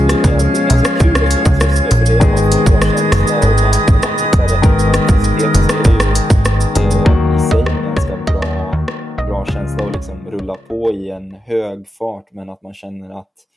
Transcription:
Already playing: analog synth bass C#2, grand piano F3 G#3 C#4 G#4, flute section C#5 F5 G#5 F6 G#6
0.09 cross-stick, closed hi-hat, shaker
0.24 analog synth bass C#2, kick, shaker
0.39 shaker
0.55 shaker
0.70 analog synth bass B1, closed hi-hat, shaker
0.85 cross-stick, shaker
1.00 analog synth bass C#2, kick, shaker
1.15 cross-stick, shaker
1.31 closed hi-hat, shaker
1.45 analog synth bass C#2, kick, shaker
1.60 cross-stick, shaker
1.76 shaker
1.91 analog synth bass A#1, closed hi-hat, shaker
2.06 shaker
2.20 analog synth bass G#1, grand piano D#3 G#3 B3 G#4, flute section B4 D#5 D#6, kick, shaker
2.37 shaker
2.52 closed hi-hat, shaker
2.66 analog synth bass G#1, kick, shaker
2.82 cross-stick, shaker
2.97 shaker
3.12 analog synth bass F#1, cross-stick, closed hi-hat, shaker
3.27 shaker
3.42 analog synth bass G#1, shaker
3.58 shaker
3.73 closed hi-hat, shaker
3.88 analog synth bass G#1, kick, shaker
4.03 cross-stick, shaker
4.18 shaker
4.33 analog synth bass F#1, kick, closed hi-hat, shaker
4.48 shaker
4.62 analog synth bass G#1, grand piano D#3 G#3 B3 A#4, kick, shaker
4.79 shaker
4.94 cross-stick, closed hi-hat, shaker
5.09 analog synth bass G#1, kick, shaker
5.24 shaker
5.39 shaker
5.54 analog synth bass F#1, closed hi-hat, shaker
5.69 cross-stick, shaker
5.84 analog synth bass G#1, kick, shaker
6.00 cross-stick, shaker
6.15 closed hi-hat, shaker
6.30 analog synth bass G#1, kick, shaker
6.45 cross-stick, shaker
6.61 shaker
6.75 analog synth bass F#1, grand piano D#3 G#3 B3 G#4, closed hi-hat, shaker
6.91 shaker
7.05 analog synth bass D#2, grand piano D#3 F#3 A#3 F#4, kick
7.51 analog synth bass D#2, synth pluck D#5, kick
7.66 cross-stick
7.96 analog synth bass C#2, synth pluck C#5, kick, cross-stick
8.27 analog synth bass D#2, synth pluck D#5, kick
8.42 cross-stick
8.73 analog synth bass D#2
8.88 cross-stick
9.18 analog synth bass B1, synth pluck D#5
9.47 analog synth bass C#2, grand piano C#3 F3 G#3 F4, kick
9.79 cross-stick
9.94 analog synth bass C#2, synth pluck C#5, kick
10.39 analog synth bass B1, synth pluck C#5, kick
10.54 cross-stick
10.70 analog synth bass C#2, synth pluck D#5
10.85 cross-stick
11.15 analog synth bass C#2
11.31 cross-stick
11.60 analog synth bass A#1, synth pluck F5

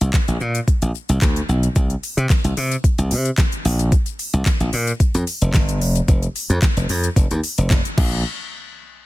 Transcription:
0.01 slap bass C2, closed hi-hat, shaker
0.14 kick, snare, clap, closed hi-hat, shaker
0.28 slap bass A#1, closed hi-hat, shaker
0.40 slap bass A#2, shaker
0.55 closed hi-hat, shaker
0.68 kick, closed hi-hat, shaker
0.82 slap bass A#1, closed hi-hat, shaker
0.95 shaker
1.09 slap bass C2, closed hi-hat, shaker
1.22 slap bass D2, kick, snare, clap, closed hi-hat, shaker
1.36 closed hi-hat, shaker
1.49 slap bass B1, shaker
1.63 closed hi-hat, shaker
1.76 slap bass C2, kick, closed hi-hat, shaker
1.90 closed hi-hat, shaker
2.03 open hi-hat, shaker
2.17 slap bass C3, closed hi-hat, shaker
2.30 kick, snare, clap, closed hi-hat, shaker
2.44 slap bass C2, closed hi-hat, shaker
2.57 slap bass C3, open hi-hat, shaker
2.72 closed hi-hat, shaker
2.84 kick, closed hi-hat, shaker
2.98 slap bass C2, closed hi-hat, shaker
3.11 slap bass C3, open hi-hat, shaker
3.25 closed hi-hat, shaker
3.38 kick, snare, clap, closed hi-hat, shaker
3.52 closed hi-hat, shaker
3.65 slap bass A#1, open hi-hat, shaker
3.79 closed hi-hat, shaker
3.92 kick, closed hi-hat, shaker
4.06 closed hi-hat, shaker
4.19 open hi-hat, shaker
4.33 slap bass C2, closed hi-hat, shaker
4.46 kick, snare, clap, closed hi-hat, shaker
4.60 slap bass A#1, closed hi-hat, shaker
4.73 slap bass A#2, open hi-hat, shaker
4.87 closed hi-hat, shaker
5.00 kick, closed hi-hat, shaker
5.14 slap bass F2, closed hi-hat, shaker
5.27 open hi-hat, shaker
5.42 slap bass F1, closed hi-hat, shaker
5.54 slap bass G1, kick, snare, clap, closed hi-hat, shaker
5.69 closed hi-hat, shaker
5.81 slap bass F1, open hi-hat, shaker
5.96 closed hi-hat, shaker
6.08 slap bass F1, kick, closed hi-hat, shaker
6.23 closed hi-hat, shaker
6.36 open hi-hat, shaker
6.50 slap bass F2, closed hi-hat, shaker
6.62 kick, snare, clap, closed hi-hat, shaker
6.77 slap bass F1, closed hi-hat, shaker
6.89 slap bass F2, open hi-hat, shaker
7.04 closed hi-hat, shaker
7.16 slap bass F1, kick, closed hi-hat, shaker
7.31 slap bass D#2, closed hi-hat, shaker
7.44 open hi-hat, shaker
7.58 slap bass F1, closed hi-hat, shaker
7.70 slap bass F1, kick, snare, clap, closed hi-hat, shaker
7.85 closed hi-hat, shaker
7.98 slap bass A#1, kick, crash

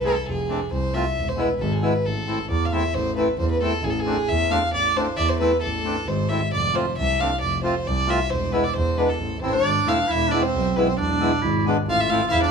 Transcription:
0.00 accordion A3, violin B4
0.05 accordion C4 G#4, violin A4
0.27 double bass F1, violin G#4
0.48 accordion A3 C4 D4
0.70 double bass C2, violin C5
0.94 accordion A3 C4 F4, violin E5
1.16 double bass E1
1.28 violin C5
1.36 accordion G#3 B3 E4, violin B4
1.57 double bass G#1, violin B4
1.61 violin A4
1.72 violin G#4
1.81 accordion G#3 B3 E4, violin B4
2.04 double bass A1, violin A4
2.26 accordion A3 C4 E4
2.48 double bass E2, violin D5
2.65 violin F5
2.72 accordion A3 C4 E4, violin E5
2.93 double bass A1, violin C5
3.16 accordion A3 C4 E4, violin B4
3.37 double bass E2, violin C5
3.51 violin B4
3.61 accordion A3 C4 E4, violin A4
3.82 double bass A1, violin G#4
3.90 violin A4
4.00 violin G#4
4.05 accordion A3 C4 D4
4.28 double bass E2, violin E5
4.50 accordion A3 C4 D4, violin F5
4.73 double bass A1, violin D5
4.95 accordion A3 C4 D4, violin C5
5.16 double bass E2, violin D5 E5
5.29 violin C5
5.40 accordion A3 C4 E4, violin B4
5.62 double bass A1, violin A4
5.84 accordion A3 C4 D4
6.06 double bass G#1, violin C5
6.29 accordion A3 C4 E4, violin E5
6.52 double bass F1, violin D5
6.73 accordion A3 C4 F4, violin C5
6.97 double bass C2, violin E5
7.19 accordion A3 C4 D4, violin F5
7.41 double bass F1, violin D5
7.63 accordion A3 C4 F4, violin C5
7.86 double bass C2, violin D5
8.06 accordion A3 C4 F4, violin E5
8.30 double bass E1, violin C5
8.52 accordion G#3 B3 E4, violin B4
8.64 violin D5
8.74 double bass E2, violin C5
8.97 accordion G#3 B3 D4, violin B4
9.09 violin A4
9.19 double bass A1
9.41 double bass A1, accordion A3 C4 E4, clarinet C4, violin C5
9.52 clarinet D4, violin D5
9.63 double bass G#1
9.86 double bass E1, accordion A3 C4 E4, violin F5
10.08 double bass E1, clarinet E4, violin E5
10.28 accordion G#3 B3, clarinet D4, violin D5
10.33 accordion E4
10.39 clarinet C4, violin C5
10.54 double bass B1
10.76 accordion G#3 B3 E4, violin B4
10.83 clarinet C4
10.89 violin C5
10.97 double bass E1, clarinet D4, violin D5
11.20 accordion G#3 B3 E4
11.42 double bass G#1, clarinet E4
11.65 accordion G#3 B3 D4
11.86 double bass A1, clarinet F4, violin F5
12.00 violin E5
12.10 accordion A3 C4 E4, violin F5
12.29 double bass E2, clarinet E4, violin E5 F5
12.42 clarinet D4, violin D5

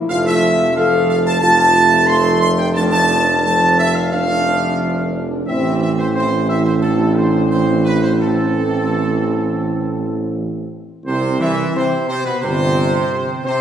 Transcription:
0.07 tuba F1, trombone section F3 A3, french horn section F4, trumpet section F5
0.26 trumpet section E5
0.73 trombone section F3 A3, french horn section A4, trumpet section F5
1.09 trumpet section F5
1.26 trumpet section A5
1.41 trombone section F3 A3, french horn section F4, trumpet section A5
1.58 trumpet section A5
2.07 trombone section F3 A3, trumpet section C6
2.40 trumpet section C6
2.58 trumpet section G5
2.74 trombone section F3 A3, french horn section D4, trumpet section A5
2.91 trumpet section A5
3.44 trombone section F3 A3, french horn section C4, trumpet section A5
3.77 trumpet section E5
3.95 trumpet section F5
4.12 trombone section F3 A3, french horn section D4, trumpet section F5
5.47 tuba A1, trombone section E3 C4, french horn section C4, trumpet section E5
5.81 trumpet section E5
5.98 trumpet section C5
6.14 trombone section E3 C4, french horn section E4, trumpet section C5
6.48 trumpet section E5
6.64 trumpet section C5
6.81 trombone section E3 C4, french horn section D4, trumpet section A4
7.16 trumpet section C5
7.50 trombone section E3 C4, trumpet section C5
7.84 trumpet section B4
8.03 trumpet section C5
8.20 trombone section E3 C4, french horn section C4, trumpet section A4
11.05 tuba C2, trombone section C3, french horn section C4, trumpet section C5
11.40 trombone section E3, french horn section E4, trumpet section E5
11.74 trombone section C3, french horn section C4, trumpet section C5
12.07 trombone section C3, french horn section C4, trumpet section C5
12.24 trombone section B2, french horn section B3, trumpet section B4
12.41 tuba G1, trombone section C3, french horn section C4, trumpet section C5
13.45 trombone section C3, french horn section C4, trumpet section C5

